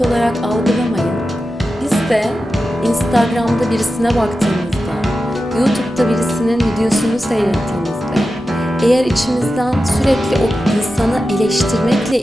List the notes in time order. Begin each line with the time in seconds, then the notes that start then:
Already playing: C#5 E5
0.03 E1 E3 B3 E4 A4 D5, kick, closed hi-hat
0.34 B3 E4 A4 D5, closed hi-hat
0.51 E1, closed hi-hat
0.66 snare, closed hi-hat
0.97 F#1 B3 E4 A4 E5, closed hi-hat
1.29 closed hi-hat
1.60 E1, kick, closed hi-hat
1.91 E2, snare, closed hi-hat
2.22 E1, closed hi-hat
2.38 D#1
2.53 E1 E3 B3 E4 A4 D5, kick, closed hi-hat
2.84 B3 E4 A4 D5, closed hi-hat
3.01 E1, kick
3.16 snare, closed hi-hat
3.47 F#1 B3 E4 A4 D5, closed hi-hat
3.63 closed hi-hat
3.79 closed hi-hat
4.10 E1, kick, closed hi-hat
4.41 E2, snare, closed hi-hat
4.73 E1, kick, closed hi-hat
4.88 C#2
5.03 D2 D3 B3 F#4 A4 D5, kick, closed hi-hat
5.34 B3 F#4 A4 B4, closed hi-hat
5.51 D2, closed hi-hat
5.66 snare, closed hi-hat
5.97 E2 B3 F#4 A4 D5, closed hi-hat
6.29 closed hi-hat
6.60 D2, kick, closed hi-hat
6.91 D3, snare, closed hi-hat
7.23 D2, closed hi-hat
7.38 C#2
7.53 D2 D3 B3 F#4 A4 D5, kick, closed hi-hat
7.84 B3 F#4 A4 D5, closed hi-hat
8.01 D2, closed hi-hat
8.16 snare, closed hi-hat
8.47 E2 B3 F#4 A4 D5, closed hi-hat
8.79 closed hi-hat
9.10 D2, kick, closed hi-hat
9.42 D3, high tom
9.73 D2, mid tom
9.88 C#2, floor tom
10.03 D2 D3 B3 E4 G4 D5 F#5, kick, crash
10.35 kick, closed hi-hat
10.51 E2, kick
10.66 snare, closed hi-hat
10.97 D2, kick, closed hi-hat
11.29 closed hi-hat
11.60 E2 B3 E4 G4 D5, kick, closed hi-hat
11.92 snare, closed hi-hat